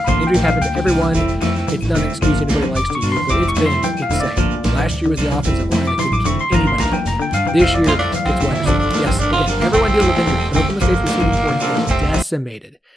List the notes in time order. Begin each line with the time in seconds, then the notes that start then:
0.04 G1 F3 A3 A#3 D4 B5, kick, closed hi-hat, high conga, low conga, claves, shekere
0.09 F4 C6
0.21 muted fingered electric bass stroke, shekere
0.27 G5
0.34 A#1 F3 A#3, muted clean electric guitar stroke, kick, snare, closed hi-hat, high conga, shekere
0.44 F5, claves
0.48 E3, closed hi-hat, high conga, shekere
0.61 D2 G5, closed hi-hat, high conga, shekere
0.75 D3, snare, shekere
0.86 C2 F3 A#3 D4, open hi-hat, high conga, claves, shekere
1.01 E3, closed hi-hat, low conga, shekere
1.14 F1 E3 G3 A3 C4 E4, kick, closed hi-hat, high conga, shekere
1.28 closed hi-hat, shekere
1.40 F2 E3 F3 A3 C4, snare, closed hi-hat, high conga, claves, shekere
1.54 A3 C4, snare, closed hi-hat, shekere
1.68 E3, closed hi-hat, high conga, shekere
1.81 A1, snare, high conga, claves, shekere
1.94 F1 D3 E3 A3 C4, closed hi-hat, low conga, shekere
2.10 shekere
2.21 G1 F3 A3 A#3 D4 F4, kick, closed hi-hat, high conga, low conga, claves, shekere
2.36 shekere
2.49 D2 F3 A#3 D4, kick, snare, closed hi-hat, high conga, shekere
2.62 E3, muted fingered electric bass stroke, high conga, claves, shekere
2.75 F1 D6, closed hi-hat, high conga, shekere
2.89 D3, shekere
2.95 C#6
3.02 G2 F3 A#3 D4, open hi-hat, claves, shekere
3.12 C6, shekere
3.17 E3, low conga
3.29 F1 G3 A3 C4 E4 D6, muted clean electric guitar stroke, kick, closed hi-hat, high conga, shekere
3.42 closed hi-hat, shekere
3.48 C#6
3.55 F2 E3 F3 A3 C4, snare, closed hi-hat, high conga, claves, shekere
3.66 C6, closed hi-hat
3.70 A3 C4, snare, shekere
3.83 E3 G5, closed hi-hat, high conga, shekere
3.97 closed hi-hat, claves, shekere
4.02 F5
4.09 E1 D3 E3 A3 C4, closed hi-hat, low conga, shekere
4.20 D5, shekere
4.26 snare
4.36 G1 F3 A3 A#3 D4 F4, kick, closed hi-hat, high conga, low conga, claves, shekere
4.50 muted fingered electric bass stroke, shekere
4.64 A#1 F3 A#3 D4, kick, snare, closed hi-hat, high conga, shekere
4.77 E3, closed hi-hat, high conga, claves, shekere
4.90 D2, closed hi-hat, high conga, shekere
5.03 D3, shekere
5.17 C2 F3 A#3 D4, snare, open hi-hat, high conga, claves, shekere
5.31 E3, closed hi-hat, low conga, shekere
5.44 F1 G3 A3 C4 E4, muted clean electric guitar stroke, kick, closed hi-hat, high conga, shekere
5.58 closed hi-hat, shekere
5.71 F2 E3 F3 A3 C4, snare, closed hi-hat, high conga, claves, shekere
5.85 D6, closed hi-hat, shekere
5.98 E3 C6, closed hi-hat, high conga, shekere
6.11 A1 D6, high conga, claves, shekere
6.25 F1 D3 E3 A3 C4 C#6, closed hi-hat, low conga, shekere
6.39 C6, shekere
6.52 G1 F3 A3 A#3 D4 F4 A#5, kick, closed hi-hat, high conga, low conga, claves, shekere
6.65 C6, shekere
6.78 D2 F3 A#3 D4 A#5, kick, snare, closed hi-hat, high conga, shekere
6.91 E3 G5, muted fingered electric bass stroke, high conga, claves, shekere
7.04 F1 A#5, snare, closed hi-hat, high conga, shekere
7.20 D3 G5, shekere
7.31 G2 F3 D4 F5, closed hi-hat, high conga, claves, shekere
7.45 E3 G5, low conga, shekere
7.58 F1 G3 A3 C4 E4 F5, muted clean electric guitar stroke, kick, closed hi-hat, high conga, shekere
7.73 D5, closed hi-hat, shekere
7.84 F2 E3 F3 A3 C4 F4 F5, kick, snare, closed hi-hat, high conga, claves, shekere
7.89 F3
7.99 D3 A3 C4 D4 D5, closed hi-hat, shekere
8.12 E3 F5, closed hi-hat, high conga, shekere
8.25 C3 C4, kick, snare, closed hi-hat, high conga, claves, shekere
8.34 high conga
8.40 E1 D3 E3 A3 C4, open hi-hat, shekere
8.51 E3 E4, muted fingered electric bass stroke, snare, low conga, shekere
8.64 G1 F3 G3 C4 D4 F4, muted clean electric guitar stroke, kick, ride bell, high conga, low conga, claves, shekere
8.68 D3 A4
8.79 D4, shekere
8.83 D3
8.91 F3 A#3 D4, ride bell, high conga, shekere
8.95 snare
9.05 G1 E3 C4, kick, snare, ride bell, high conga, claves, shekere
9.10 C3
9.19 D3 F3 A#3 D4, ride bell, high conga, shekere
9.32 D3 F3 F4, shekere
9.46 F3 G3 A#3 C4 D4 F4 A#4, open hi-hat, high conga, claves, shekere
9.60 E3 A#3, snare, ride bell, low conga, shekere
9.64 A#2
9.73 F1 E3 A3 C4, kick, ride bell, high conga, shekere
9.77 C3
9.87 kick, shekere
9.99 F2 E3 F3 A3 C4, kick, ride bell, high conga, claves, shekere
10.04 snare
10.14 G3 C4 F4 A4, snare, ride bell, shekere
10.27 E1 E3, snare, ride bell, high conga, shekere
10.40 snare, claves, shekere
10.53 F1 C3 D3 A3 C4, muted clean electric guitar stroke, kick, open hi-hat, low conga, shekere
10.68 ride bell, shekere
10.80 G1 F3 G3 A#3 C4 F4 A4, muted clean electric guitar stroke, kick, ride bell, high conga, low conga, claves, shekere
10.85 A#2
10.94 shekere
11.07 F3 A#3 D4, muted fingered electric bass stroke, snare, ride bell, high conga, shekere
11.19 G1 E3, kick, high conga, claves, shekere
11.33 high conga, shekere
11.37 snare, ride bell
11.47 D3, snare, shekere
11.60 F3 G3 A#3 C4 D4 F4 A4, open hi-hat, claves, shekere
11.74 E3, snare, ride bell, shekere
11.87 F1 C3 A3 C4, muted clean electric guitar stroke, kick, ride bell, high conga, shekere
12.01 kick, snare, shekere
12.14 E3 F3 A3, muted clean electric guitar stroke, kick, ride bell, high conga, claves, shekere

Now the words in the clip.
Injuries happen to everyone. It's not an excuse anybody likes to use, but it's been insane. Last year was the offensive line that couldn't keep anybody healthy. This year, it's wide receiver. Yes, again, everyone deals with injuries, but Oklahoma State's receiving core has been decimated.